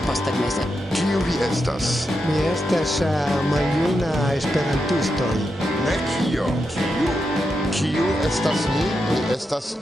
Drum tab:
CC |xxxxxxxx|xxxxxxxx|xxxxxxxx|xxxxxxxx|
SD |--o---o-|--o---o-|--o---o-|--o---o-|
T1 |--------|--------|--------|--------|
T2 |--------|--------|--------|--------|
FT |--------|--------|--------|--------|
BD |o--oo---|o--oo---|o--oo---|o--oo---|

CC |xxxxxxxx|xxxxxxxx|xxxx----|x-x-x-x-|
SD |--o---o-|--o---o-|--o-o---|--o---o-|
T1 |--------|--------|-----o--|--------|
T2 |--------|--------|------o-|--------|
FT |--------|--------|-------o|--------|
BD |o--oo---|o--oo---|o--oo---|o--oo---|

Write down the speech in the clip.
postagmeze Kiu vi estas? Mi estas uh, maljuna esperantistoj. Ne kio, kiu. Kiu estas mi? Mi estas